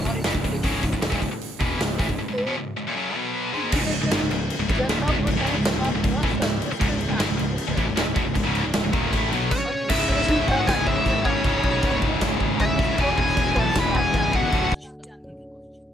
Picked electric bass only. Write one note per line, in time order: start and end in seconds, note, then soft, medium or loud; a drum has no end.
0.05 0.24 C#1 medium
0.25 0.34 F#1 medium
0.34 0.43 C#1 medium
0.44 0.62 C#1 medium
0.64 0.82 C#1 medium
0.83 0.92 C#1 medium
0.93 1.01 C#1 medium
1.01 1.11 C#1 medium
1.12 1.21 D#1 loud
1.21 1.30 C#1 medium
1.30 muted picked electric bass stroke soft
1.60 1.78 E1 medium
1.79 1.97 C#1 medium
1.99 2.08 A1 medium
2.09 2.18 C#1 medium
3.72 3.81 C#1 medium
3.82 4.00 C#1 medium
4.01 4.10 C#1 medium
4.11 4.20 G#1 medium
4.21 4.29 C#1 medium
4.30 4.48 C#1 medium
4.59 4.68 C#1 medium
4.69 4.78 A1 medium
4.79 4.86 C#1 medium
4.87 4.96 D#1 loud
4.97 5.06 C#1 medium
5.07 5.16 E1 loud
5.17 5.26 C#1 medium
5.27 5.36 C#1 medium
5.36 5.54 C#1 medium
5.55 5.64 C#1 medium
5.65 5.74 C#1 medium
5.75 5.84 C#1 loud
5.85 5.93 C#1 medium
5.94 6.03 C#1 medium
6.04 6.22 C#1 medium
6.23 6.32 A1 medium
6.33 6.42 C#1 medium
6.43 6.61 C#1 medium
6.72 muted picked electric bass stroke soft
6.81 6.90 C#1 medium
6.91 7.09 C#1 medium
7.09 7.18 C#1 medium
7.19 7.28 G#1 medium
7.29 7.38 C#1 medium
7.39 7.57 C#1 medium
7.68 7.77 C#1 medium
7.77 7.87 A1 medium
7.88 7.97 C#1 medium
7.97 8.06 D#1 medium
8.07 8.15 C#1 medium
8.16 8.25 E1 loud
8.26 8.35 C#1 medium
8.35 8.44 C#1 medium
8.46 8.64 C#1 medium
8.65 8.74 C#1 medium
8.75 8.83 C#1 medium
8.84 8.92 C#1 medium
8.93 9.11 D#1 loud
9.12 9.30 A1 medium
9.32 9.50 B1 medium
9.89 10.04 C#1 medium
10.09 10.24 C#1 medium
10.28 10.43 C#1 loud
10.48 10.62 G#1 medium
10.67 10.96 C#1 medium
11.06 11.35 G#1 medium
11.44 11.59 C#1 loud
11.63 11.78 B1 medium
11.83 11.97 C#1 loud
12.01 12.16 C#1 loud
12.21 12.36 C#1 loud
12.40 12.55 G#1 medium
12.60 12.89 D1 medium
12.98 13.13 E1 medium
13.17 13.32 E1 medium
13.37 13.51 E1 medium
13.56 13.70 B1 loud
13.75 14.05 E1 loud
14.14 14.43 C#1 loud
14.52 14.67 D1 medium